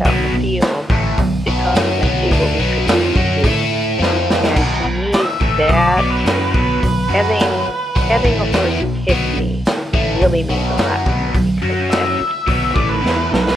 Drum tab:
CC |----------------|----------------|x---------------|----------------|
HH |o---o---o---o---|o---o---o-------|----o---o---o---|o---o---o---o---|
SD |----o-------o---|----o-------o-oo|----o-------o---|----o-------o---|
BD |o-----o-o-----o-|o-----o-o-------|o-----o-o-----o-|o-------o-o-----|

CC |----------------|----------------|
HH |o---o---o---o---|o---o---o-------|
SD |----o-------o---|----o-------o-oo|
BD |o-----o-o-----o-|o-------o-o-----|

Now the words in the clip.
out in the field to come and see what we could be doing. And to me, that having having a horse pick me really means a lot to me because that's something that means